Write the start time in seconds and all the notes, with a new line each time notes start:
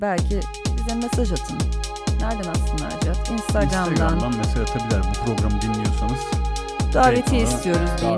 0.18 F4 G#4 G#5, kick, closed hi-hat
0.31 closed hi-hat
0.40 C#5, closed hi-hat
0.54 closed hi-hat
0.65 kick, closed hi-hat
0.72 C6
0.76 D#5, closed hi-hat
0.89 closed hi-hat
1.02 closed hi-hat
1.13 kick, closed hi-hat
1.25 closed hi-hat
1.36 closed hi-hat
1.49 closed hi-hat
1.60 kick, closed hi-hat
1.72 closed hi-hat
1.84 closed hi-hat
1.96 closed hi-hat
2.07 kick, closed hi-hat
2.20 closed hi-hat
2.31 closed hi-hat
2.43 closed hi-hat
2.54 kick, closed hi-hat
2.67 closed hi-hat
2.78 closed hi-hat
2.90 closed hi-hat
3.02 kick, closed hi-hat
3.14 closed hi-hat
3.25 closed hi-hat
3.38 closed hi-hat
3.49 kick, closed hi-hat
3.61 closed hi-hat
3.73 closed hi-hat
3.85 closed hi-hat
3.96 F#4, kick, closed hi-hat
4.09 closed hi-hat
4.19 A#4, closed hi-hat
4.32 closed hi-hat
4.43 kick, closed hi-hat
4.56 closed hi-hat
4.64 F5, closed hi-hat
4.73 G#5
4.79 closed hi-hat
4.91 kick, closed hi-hat
5.03 closed hi-hat
5.14 closed hi-hat
5.27 closed hi-hat
5.38 kick, closed hi-hat
5.50 closed hi-hat
5.61 closed hi-hat
5.74 closed hi-hat
5.85 C#4, kick, closed hi-hat
5.98 closed hi-hat
6.09 closed hi-hat
6.20 D#5, closed hi-hat
6.32 kick, closed hi-hat
6.45 F#5, closed hi-hat
6.56 closed hi-hat
6.68 closed hi-hat
6.80 kick, closed hi-hat
6.92 closed hi-hat
7.03 closed hi-hat
7.16 closed hi-hat
7.27 kick, closed hi-hat
7.39 closed hi-hat
7.51 closed hi-hat
7.63 closed hi-hat
7.74 C#3 C#4 F4 C5 D#5, kick, closed hi-hat, tambourine
7.84 C5, closed hi-hat
7.98 closed hi-hat, tambourine